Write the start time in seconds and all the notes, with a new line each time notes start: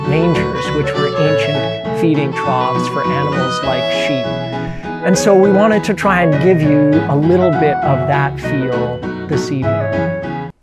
Already playing: F#4 A4
0.04 D2 D3 F#3 A3 D4 F#4
0.23 F#4 B4
0.34 D2 D3 F#3 A3 D4 F#4
0.53 F#4 B4
0.64 C#2 D3 F#3 A3 D4 F#4
0.83 A4 C#5
0.94 B1 D3 F#3 A3 D4 F#4 A4 D5
1.13 A4 C#5
1.24 A1 C#3 E3 A3 C#4 A4
1.42 C#5 E5
1.54 C#3 E3 A3 C#4 A4
1.83 E1 C#3 E3 A3 C#4 A4
2.14 C#3 E3 A3 C#4 A4
2.32 F#4 A4
2.43 B1 B2 F#3 B3 D#4 F#4
2.61 F#4 B4
2.74 B2 F#3 B3 D#4 F#4
2.90 F#4 B4
3.03 F#1 B2 F#3 B3 D#4 F#4
3.32 B2 F#3 B3 D#4 F#4 B4 D#5
3.62 E2 E3 B3 C#4 G#4 C#5 E5
3.93 E3 B3 C#4 G#4
4.23 B1 E3 B3 C#4 G#4
4.52 E3 B3 C#4 G#4
4.83 E2 E3 B3 D#4 G#4
5.02 B4
5.13 D#2 E3 B3 D#4 G#4 C#5
5.42 B1 E3 B3 D#4 G#4 B4
5.61 muted upright bass stroke
5.72 D#2 E3 B3 D#4 G#4
6.02 C#2 C#3 E3 B3 C#4 G#4
6.21 C#5, muted upright bass stroke
6.32 B1 C#3 E3 B3 C#4 G#4 D#5
6.62 E1 C#3 E3 B3 C#4 G#4 C#5
6.92 G#1 C#3 E3 B3 C#4 G#4
7.22 F#1 C#3 E3 A#3 C#4 F#4
7.42 E5
7.52 E1 C#3 E3 A#3 C#4 F#4 F#5
7.82 F#1 C#3 E3 A#3 C#4 F#4 E5
8.12 C#2 C#3 E3 A#3 C#4 F#4
8.42 B1 B2 F#3 A3 D#4 F#4 D#5
8.60 B4, muted upright bass stroke
8.72 D#2 B2 F#3 A3 D#4 F#4
9.02 F#2 B2 F#3 A3 D#4 F#4
9.32 A2 B2 F#3 A3 D#4 F#4
9.62 G#2 C#3 E3 B3 C#4 G#4 E5
9.81 C#5
9.92 F#2 C#3 E3 B3 C#4 G#4
10.22 E2 C#3 E3 B3 C#4 G#4